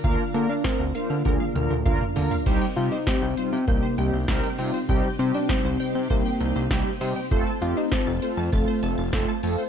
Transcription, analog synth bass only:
X:1
M:4/4
L:1/16
Q:1/4=99
K:Cm
V:1 name="Analog synth bass" clef=bass
D,, z D, z2 D,, z D, D,, z D,, D,, D,, z D, z | C,, z C, z2 C,, z C, C,, z C,, C,, C,, z C, z | C,, z C, z2 C,, z C, C,, z C,, C,, C,, z C, z | F,,, z F,, z2 F,,, z F,, F,,, z F,,, F,,, F,,, z F,, z |]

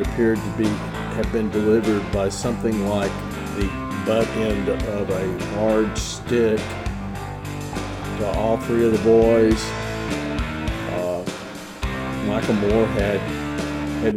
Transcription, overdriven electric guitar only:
X:1
M:4/4
L:1/8
Q:1/4=102
K:Am
V:1 name="Overdriven electric guitar" clef=bass
A,, E, E, A, A,, A, F G,, | G,, D, D, G, C, G, E C | A,, E, E, A, A,, A, ^E G,, | G,, D, D, G, C, G, E, B, |
[A,,E,A,]2 [D,A,D] [^D,_B,^D] [A,,E,A,] z3 | [C,G,C]2 [A,,E,A,] [C,G,C] [A,,E,A,] [D,A,D]3 |]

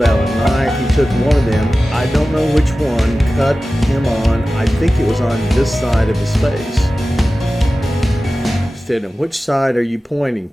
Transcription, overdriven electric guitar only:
X:1
M:4/4
L:1/8
Q:1/4=143
K:F#
V:1 name="Overdriven electric guitar" clef=bass
[F,,C,E,A,C] [E,A,C] [F,,C,E,A,C] [E,A,C] [C,E,A,C] [E,A,C] [F,,C,E,A,C] [E,A,C] | [A,,E,G,C] [E,G,C] [A,,E,G,C] [E,G,C] [A,,E,G,C] [E,G,C] [A,,E,G,C] [E,A,C] | [F,,C,E,A,C] [E,A,C] [F,,C,E,A,C] [E,A,C] [C,E,A,C] [E,A,C] [F,,C,E,A,C] [F,B,D] | [G,,D,F,B,D] [F,B,D] [G,,D,F,B,D] [F,B,D] [D,F,B,D] [F,B,D] [G,,D,F,B,D] [F,B,D] |
[F,,C,E,A,C] [E,A,C] [F,,C,E,A,C] [E,A,C] [C,E,A,C] [E,A,C] [F,,C,E,A,C] [E,A,C] | [F,,C,E,A,C] z6 z |]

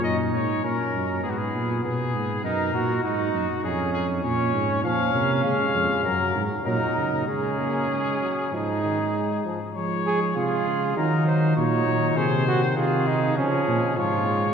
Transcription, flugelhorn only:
X:1
M:4/4
L:1/8
Q:1/4=100
K:F#
V:1 name="Flugelhorn"
D2 C2 B,2 B,2 | D F D2 C2 C2 | [K:Db] D4- D z E2 | D4 E3 z |
z A F2 E2 E2 | A G F E D2 F2 |]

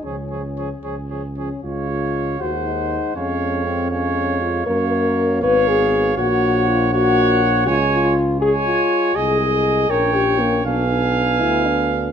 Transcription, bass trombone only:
X:1
M:6/8
L:1/8
Q:3/8=79
K:Db
V:1 name="Bass trombone" clef=bass
D,,3 D,,3 | D,,3 E,,3 | F,,6 | G,,3 A,,,3 |
B,,,6 | [K:Dblyd] D,,4- D,, z | C,,3 B,,,3 | =B,,,3 =D,,3 |]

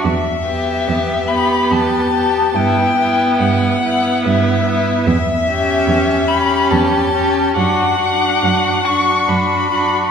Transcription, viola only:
X:1
M:3/4
L:1/8
Q:1/4=71
K:Edor
V:1 name="Viola"
z B,2 B,2 B, | B, B,2 B,2 B, | z C2 C2 C | D D2 D2 D |]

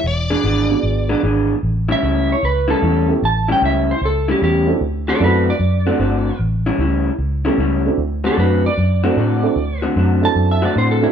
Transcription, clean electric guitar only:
X:1
M:4/4
L:1/8
Q:"Swing" 1/4=151
K:Amix
V:1 name="Clean electric guitar"
z [E,B,D^G] [E,B,DG] z2 [E,B,DG] [E,B,DG] z | z [A,,G,CE] [A,,G,CE] z2 [A,,G,CE] [A,,G,CE] z | z [A,,G,CE] [A,,G,CE] z2 [A,,G,CE] [A,,G,CE] z | z [D,A,=CF] [D,A,CF] z2 [D,A,CF] [D,A,CF] z |
z [A,,G,CE] [A,,G,CE] z2 [A,,G,CE] [A,,G,CE] z | z [D,A,=CF] [D,A,CF] z2 [D,A,CF] [D,A,CF] z | z [D,A,=CF] [D,A,CF] z2 [D,A,CF] [D,A,CF] z |]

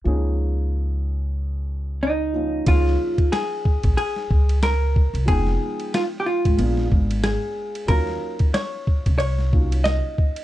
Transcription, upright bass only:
X:1
M:4/4
L:1/16
Q:"Swing 16ths" 1/4=92
K:Db
V:1 name="Upright bass" clef=bass
D,,16 | D,,2 z4 z B,,, z2 D,,4- D,, C,, | F,,,2 z4 z A,,, B,,,2 A,,,3 z3 | E,,2 z4 z C,,6 z3 |]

